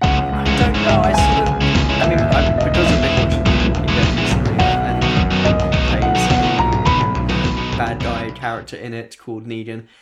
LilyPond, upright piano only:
\new Staff \with { instrumentName = "Upright piano" } { \time 4/4 \key b \major \tempo 4 = 106 fis''4. e''8 gis''4. e''8 | e''8 dis''8 e''2~ e''8 r8 | fis''4. dis''4 fis''8 fis''8 ais''8 | b''2. r4 | }